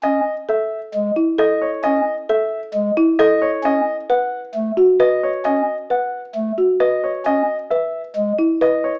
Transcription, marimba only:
X:1
M:4/4
L:1/8
Q:1/4=133
K:Alyd
V:1 name="Marimba"
z2 A z2 E A z | z2 A z2 E A z | z2 B z2 F B z | z2 B z2 F B z |
z2 B z2 E B z |]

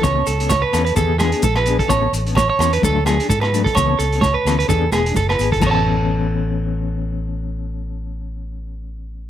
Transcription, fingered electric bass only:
X:1
M:4/4
L:1/8
Q:"Swing 16ths" 1/4=129
K:A
V:1 name="Fingered electric bass" clef=bass
C,, C,,2 E,, E,,2 _B,,,2 | A,,, A,,,2 E,, D,,2 G,,2 | C,, C,,2 D,, E,, E,,, F,,, G,,, | A,,,8- |
A,,,8 |]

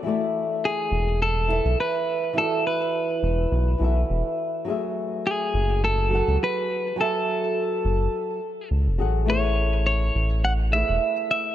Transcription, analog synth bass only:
X:1
M:4/4
L:1/16
Q:"Swing 16ths" 1/4=104
K:F#m
V:1 name="Analog synth bass" clef=bass
z6 E,,,4- E,,, B,,, z4 | z6 E,,,2 B,,,2 B,,,2 E,,, z3 | z6 F,,,4- F,,, C,, z4 | z6 F,,,2 z4 C,, E,,, A,,,2- |
A,,,6 A,,,4- A,,, E,,, z4 |]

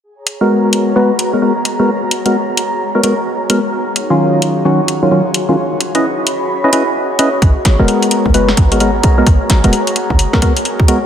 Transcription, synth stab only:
X:1
M:4/4
L:1/16
Q:"Swing 16ths" 1/4=130
K:G#m
V:1 name="Synth stab"
z3 [G,B,FA]4- [G,B,FA] [G,B,FB] z2 [G,B,FA] [G,B,FA] z2 [G,B,FA] | z3 [G,B,FA] z4 z [G,B,FA] [G,B,FA] z3 [G,B,FA] z | z3 [D,F,C^E]4- [D,F,CE] [D,F,CF] z2 [D,F,CE] [D,F,CE] z2 [D,F,CE] | z3 [CEBd] z4 z [CEBd] [CEBd] z3 [CEBd] z |
z3 [G,B,FA]4- [G,B,FA] [G,B,FB] z2 [G,B,FA] [G,B,FA] z2 [G,B,FA] | z3 [G,B,FA] z4 z [G,B,FA] [G,B,FA] z3 [G,B,FA] z |]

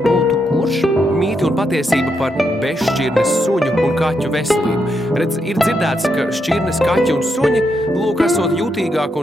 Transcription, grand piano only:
X:1
M:4/4
L:1/8
Q:"Swing" 1/4=130
K:C
V:1 name="Grand piano" clef=bass
C,,2 [E,_B,C] z [G,,,G,,]2 [E,B,C] z | F,,2 [F,A,D] z C,,2 [F,A,D] z | E,,2 [E,^G,D] z B,,,2 [E,G,D] z | A,,,2 [G,A,C] z E,,,2 [G,A,C] z |
D,,2 [F,CD] z G,,2 [G,B,F] z |]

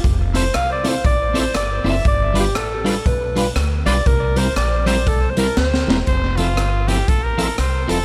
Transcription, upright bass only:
X:1
M:4/4
L:1/8
Q:"Swing" 1/4=119
K:F
V:1 name="Upright bass" clef=bass
F,,,2 C,,2 A,,,2 G,,, _G,,, | G,,,2 A,,,2 =B,,,2 D,, B,,, | C,,2 B,,,2 C,,2 D,, E,,, | F,,,2 G,,,2 A,,,2 C,, E,,, |]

